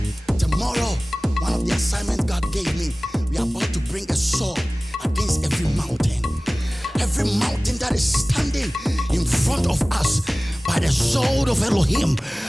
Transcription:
Already playing: G#2
0.05 open hi-hat
0.18 closed hi-hat
0.28 A#1, kick, closed hi-hat, ride
0.41 closed hi-hat
0.52 G#1, open hi-hat, high woodblock
0.65 closed hi-hat
0.76 A#1, kick, clap, closed hi-hat, ride
0.89 closed hi-hat
1.00 open hi-hat
1.13 closed hi-hat, high woodblock
1.24 kick, closed hi-hat, ride
1.37 high woodblock
1.47 A#1, open hi-hat
1.60 closed hi-hat
1.71 kick, clap, closed hi-hat, ride
1.84 closed hi-hat
1.95 open hi-hat
2.08 A#1, closed hi-hat
2.19 A#1, kick, closed hi-hat
2.32 closed hi-hat
2.43 G#1, open hi-hat, high woodblock
2.56 closed hi-hat
2.66 A#1, kick, clap, closed hi-hat
2.79 closed hi-hat
2.90 open hi-hat
3.03 closed hi-hat, high woodblock
3.14 kick, closed hi-hat
3.27 closed hi-hat
3.38 A#2, open hi-hat
3.51 open hi-hat
3.62 kick, clap, closed hi-hat
3.75 closed hi-hat
3.86 open hi-hat
3.99 closed hi-hat
4.09 D#2, kick, closed hi-hat
4.22 closed hi-hat
4.33 C2, open hi-hat, high woodblock
4.46 closed hi-hat
4.57 D#2, kick, clap, closed hi-hat
4.70 closed hi-hat
4.81 open hi-hat
4.94 closed hi-hat, high woodblock
5.05 kick, closed hi-hat
5.18 closed hi-hat, high woodblock
5.29 D#2, open hi-hat
5.42 closed hi-hat
5.52 kick, clap, closed hi-hat
5.65 G#1, closed hi-hat
5.76 open hi-hat
5.89 C2, closed hi-hat
6.00 G#1, kick, closed hi-hat
6.13 closed hi-hat
6.24 D#1, open hi-hat, high woodblock
6.37 closed hi-hat
6.47 G#1, kick, clap, closed hi-hat
6.61 closed hi-hat
6.71 open hi-hat
6.84 closed hi-hat, high woodblock
6.95 kick, closed hi-hat
7.08 closed hi-hat
7.19 G#2, open hi-hat
7.32 open hi-hat
7.43 kick, clap, closed hi-hat
7.56 closed hi-hat
7.67 open hi-hat
7.79 closed hi-hat
7.90 A#1, kick, closed hi-hat
8.03 closed hi-hat
8.14 G#1, open hi-hat, high woodblock
8.27 closed hi-hat
8.38 A#1, kick, clap, closed hi-hat
8.51 closed hi-hat
8.62 clap, open hi-hat
8.75 closed hi-hat, high woodblock
8.86 kick, closed hi-hat
8.98 closed hi-hat, high woodblock
9.09 A#1, open hi-hat
9.22 closed hi-hat
9.33 kick, clap, open hi-hat
9.46 A#1, closed hi-hat
9.57 F2, open hi-hat
9.70 G#1, closed hi-hat
9.81 A#1, kick, closed hi-hat
9.94 closed hi-hat
10.05 G#1, open hi-hat, high woodblock
10.18 closed hi-hat
10.28 A#1, kick, clap, closed hi-hat
10.41 closed hi-hat
10.52 open hi-hat
10.65 closed hi-hat, high woodblock
10.76 kick, closed hi-hat
10.89 closed hi-hat
11.00 A#2, open hi-hat
11.13 open hi-hat
11.24 kick, clap, closed hi-hat
11.37 closed hi-hat
11.47 open hi-hat
11.60 closed hi-hat
11.71 D#2, kick, closed hi-hat
11.84 closed hi-hat
11.95 C2, open hi-hat, high woodblock
12.08 closed hi-hat

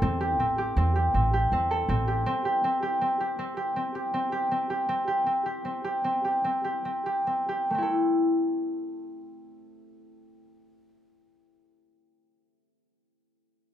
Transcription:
Already playing: G4 A4
0.02 E2 C4
0.21 G4
0.39 A1 C4
0.58 G4
0.77 E2 C4
0.96 G4
1.14 A1 C4
1.34 G4
1.52 E2 C4
1.71 A4
1.89 A1 C4
2.08 G4
2.26 C4
2.45 G4
2.64 C4
2.83 G4
3.01 C4
3.20 G4
3.39 C4
3.57 G4
3.76 C4
3.95 G4
4.14 C4
4.32 G4
4.51 C4
4.70 G4
4.89 C4
5.08 G4
5.26 C4
5.46 G4
5.65 C4
5.84 G4
6.04 C4
6.25 G4
6.44 C4
6.64 G4
6.85 C4
7.06 G4
7.27 C4
7.49 G4
7.70 A3
7.74 C4 E4
7.83 A4

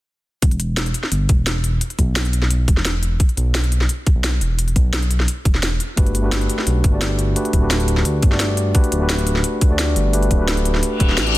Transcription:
0.42 E1, kick, closed hi-hat
0.51 closed hi-hat
0.60 closed hi-hat
0.77 snare, closed hi-hat
0.86 closed hi-hat
0.94 closed hi-hat
1.03 snare
1.12 G1, closed hi-hat
1.29 E1, kick, closed hi-hat
1.47 snare, closed hi-hat
1.64 closed hi-hat
1.81 closed hi-hat
1.90 closed hi-hat
1.99 B1, kick, closed hi-hat
2.16 snare, closed hi-hat
2.25 closed hi-hat
2.33 closed hi-hat
2.42 snare
2.51 B1, closed hi-hat
2.68 E1, kick, closed hi-hat
2.77 snare
2.85 snare, closed hi-hat
3.03 closed hi-hat
3.20 kick, closed hi-hat
3.29 closed hi-hat
3.37 B1, closed hi-hat
3.55 snare, closed hi-hat
3.64 closed hi-hat
3.72 closed hi-hat
3.81 snare
3.89 closed hi-hat
4.07 kick, closed hi-hat
4.16 B1
4.24 snare, closed hi-hat
4.41 E1, closed hi-hat
4.59 closed hi-hat
4.68 closed hi-hat
4.76 B1, kick, closed hi-hat
4.93 snare, closed hi-hat
5.02 closed hi-hat
5.11 closed hi-hat
5.20 snare
5.28 closed hi-hat
5.45 E1, kick, closed hi-hat
5.54 snare
5.63 snare, closed hi-hat
5.80 closed hi-hat
5.96 G1 A3 D4 F#4 G4 B4, kick, closed hi-hat
6.07 closed hi-hat
6.15 closed hi-hat
6.22 A3 D4 F#4 G4 B4
6.32 snare, closed hi-hat
6.41 closed hi-hat
6.50 closed hi-hat
6.58 snare
6.67 B1, closed hi-hat
6.84 G1, kick, closed hi-hat
6.91 A3 D4 F#4 G4 D5
7.01 snare, closed hi-hat
7.19 closed hi-hat
7.35 A3 D4 F#4 G4 B4, closed hi-hat
7.45 closed hi-hat
7.53 D1, kick, closed hi-hat
7.60 A3 D4 F#4 G4
7.64 B4
7.71 snare, closed hi-hat
7.80 closed hi-hat
7.88 closed hi-hat
7.97 snare
8.05 D2, closed hi-hat
8.22 G1, kick, closed hi-hat
8.30 A3 D4 F#4 G4, snare
8.34 D5
8.40 snare, closed hi-hat
8.57 closed hi-hat
8.74 A3 D4 F#4 G4 B4, kick, closed hi-hat
8.84 closed hi-hat
8.92 D1, closed hi-hat
8.99 A3 D4 F#4 G4 B4
9.09 snare, closed hi-hat
9.18 closed hi-hat
9.27 closed hi-hat
9.36 snare
9.44 closed hi-hat
9.61 kick, closed hi-hat
9.69 D2 A3 D4 F#4 G4 D5
9.79 snare, closed hi-hat
9.96 G1, closed hi-hat
10.12 A3 D4 F#4 G4 B4, closed hi-hat
10.23 closed hi-hat
10.31 D1, kick, closed hi-hat
10.38 A3 D4 F#4 G4 B4
10.48 snare, closed hi-hat
10.57 closed hi-hat
10.65 closed hi-hat
10.74 snare
10.83 closed hi-hat, reverse cymbal
10.99 D1 A3 D4 F#4 G4 B4, kick, closed hi-hat
11.09 snare
11.17 A1, snare, closed hi-hat
11.26 A3 C4 E4 G4 D5, closed hi-hat

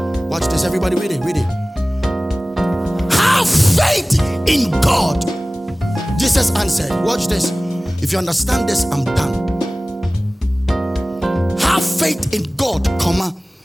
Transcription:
Already playing: F2 G3 C4 F4 A#4 C5
0.14 kick, closed hi-hat
0.40 C2 G3 C4 F4 A#4 D#5, closed hi-hat
0.55 F2
0.67 F3, closed hi-hat
0.83 kick
0.96 snare, closed hi-hat
1.22 G#5, muted upright bass stroke, closed hi-hat
1.36 F2, snare
1.49 G#2 F5, closed hi-hat
1.76 C2 D#5, closed hi-hat
2.03 F2 G3 C4 F4 A#4 D#5, kick, closed hi-hat
2.31 kick, closed hi-hat
2.44 muted upright bass stroke
2.56 F3 G3 C4 F4 A#4 D#5, closed hi-hat
2.72 F2
2.85 F3, closed hi-hat
2.99 kick
3.13 snare, closed hi-hat
3.39 closed hi-hat
3.53 F2, snare
3.66 closed hi-hat
3.93 muted upright bass stroke, closed hi-hat
4.07 C2
4.18 F2 G3 C4 F4 A#4 D#5, kick, closed hi-hat
4.46 kick, closed hi-hat
4.71 C2 G3 C4 F4 A#4 F5, closed hi-hat
4.88 F2
4.99 F3, closed hi-hat
5.15 kick
5.27 snare, closed hi-hat
5.54 muted upright bass stroke, closed hi-hat
5.68 F2
5.81 G#2 F5, high tom
5.95 G#5, snare
6.08 C2, mid tom
6.23 snare
6.35 F2 G3 C4 F4 A#4 F5, kick, closed hi-hat, splash
6.63 kick, closed hi-hat
6.78 muted upright bass stroke
6.89 F3 G3 C4 F4 A#4 D#5, closed hi-hat
7.04 F2
7.16 F3, closed hi-hat
7.31 kick
7.43 snare, closed hi-hat
7.70 closed hi-hat
7.86 F2, snare
7.98 closed hi-hat
8.24 muted upright bass stroke, closed hi-hat
8.39 C2
8.50 F2 G3 C4 F4 A#4 F5, kick, closed hi-hat
8.79 kick, closed hi-hat
9.06 C2 G3 C4 F4 A#4 F5, closed hi-hat
9.20 F2
9.33 F3, closed hi-hat
9.48 kick
9.60 snare, closed hi-hat
9.88 muted upright bass stroke, closed hi-hat
10.03 F2, snare
10.14 G#2, closed hi-hat
10.41 C2, closed hi-hat
10.68 F2 G3 C4 F4 A#4 D#5, kick, closed hi-hat
10.95 kick, closed hi-hat
11.10 muted upright bass stroke
11.21 F3 G3 C4 F4 A#4 C5, closed hi-hat
11.36 F2
11.49 F3, closed hi-hat
11.65 kick
11.77 snare, closed hi-hat
12.04 closed hi-hat
12.18 F2, snare
12.31 closed hi-hat
12.59 muted upright bass stroke, closed hi-hat
12.73 C2
12.85 F2 G3 C4 F4 A#4 F5, kick, closed hi-hat
13.13 kick, closed hi-hat

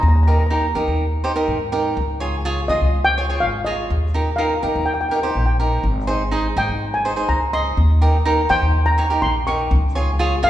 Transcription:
0.01 D#2 A#5
0.08 A#5
0.16 A#5
0.23 A#5
0.27 D#4 G4 A#4 A#5
0.39 A#5
0.46 A#5
0.50 D#4 G4 A#4 A#5
0.60 A#5
0.75 D#3 D#4 G4 A#4
0.88 D#2
1.24 D#4 G4 C5
1.36 D#4 G4 A#4
1.48 G#2
1.72 D#4 G4 A#4
1.97 C#2
2.20 F4 G#4 C#5
2.45 F4 G#4 C#5
2.68 C#3 F4 G#4 D#5
2.81 C#2
3.05 G5
3.18 F4 G#4 C#5
3.30 F4 G#4 C#5
3.40 G#1 F5
3.65 F4 G#4 C#5 D#5
3.90 D#2
4.14 D#4 G4 A#4
4.36 D#4 G4 A#4 F5
4.63 D#3 D#4 G4 A#4
4.76 D#2
4.85 G5
4.94 G5
5.01 G5
5.09 D#4 G4 A#4 G5
5.16 G5
5.23 D#4 G4 C5 G5
5.31 G5
5.35 A#1 G5
5.46 G5
5.60 D#4 G4 A#4
5.83 G#1
6.07 D#4 G#4 C5
6.31 D#4 G#4 C5
6.56 G#2 D#4 G#4 C5 G5
6.68 G#1
6.94 G#5
7.05 D#4 G#4 C5
7.16 D#4 G#4 C5
7.28 C#2 A#5
7.53 D#4 G#4 D#5 C6
7.77 D#2
8.02 D#4 G4 A#4
8.25 D#4 G4 A#4
8.49 D#3 D#4 G4 C5 G5
8.62 D#2
8.86 A#5
8.98 D#4 G4 C#5
9.10 D#4 G4 A#4
9.22 A#1 C6
9.47 D#4 G4 A#4 C#6
9.71 C#2
9.95 F4 G#4 C#5
10.19 F4 G#4 C#5
10.43 C#3 F4 G#4 C#5 F5

